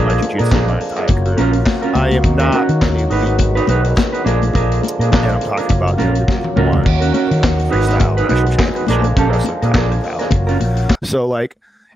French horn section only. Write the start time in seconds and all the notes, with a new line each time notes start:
Already playing: D3 F3 G#3 A#3 F4
1.10 C#3 F#3 F4 F#4
2.24 D#4
3.11 D#3 G#3 B3
4.26 D3 F3 A#3 F4
5.71 C#3 F#3 F#4
6.85 D#3 C#4
7.71 F#3 G#3 B3
8.87 D3 F3 A#3 F4
10.32 C#3 F#3 A#3 F#4